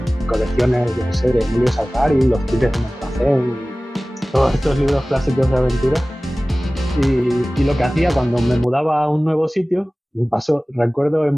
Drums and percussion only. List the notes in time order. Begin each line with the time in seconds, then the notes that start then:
0.07 kick, closed hi-hat
0.20 closed hi-hat
0.34 open hi-hat
0.47 clap, closed hi-hat
0.60 kick, clap, closed hi-hat
0.74 closed hi-hat
0.87 open hi-hat
1.01 closed hi-hat
1.14 kick, closed hi-hat
1.27 closed hi-hat
1.41 open hi-hat
1.54 closed hi-hat
1.68 kick, clap, closed hi-hat
1.81 closed hi-hat
1.94 open hi-hat
2.08 closed hi-hat
2.21 kick, closed hi-hat
2.35 closed hi-hat
2.48 open hi-hat
2.61 clap, closed hi-hat
2.75 kick, clap, closed hi-hat
2.88 closed hi-hat
3.02 open hi-hat
3.15 closed hi-hat
3.95 snare
4.22 snare
4.35 kick, closed hi-hat, crash
4.49 closed hi-hat
4.62 open hi-hat
4.76 closed hi-hat
4.89 kick, clap, closed hi-hat
5.16 open hi-hat
5.29 closed hi-hat
5.43 kick, closed hi-hat
5.56 closed hi-hat
5.70 open hi-hat
5.83 closed hi-hat
5.96 kick, clap, closed hi-hat
6.23 open hi-hat
6.37 closed hi-hat
6.50 kick, closed hi-hat
6.63 closed hi-hat
6.77 open hi-hat
6.90 clap, closed hi-hat
7.03 kick, clap, closed hi-hat
7.30 open hi-hat
7.44 closed hi-hat
7.57 kick, open hi-hat
7.71 clap, closed hi-hat
7.84 open hi-hat
7.97 closed hi-hat
8.11 kick, clap, closed hi-hat
8.38 open hi-hat
8.51 closed hi-hat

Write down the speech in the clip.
colecciones, yo qué sé, de Emilio Salgari, Los Tigres de Montpracén y todos estos libros clásicos de aventuras. Y, lo que hacía cuando me mudaba a un nuevo sitio, me pasó, recuerdo en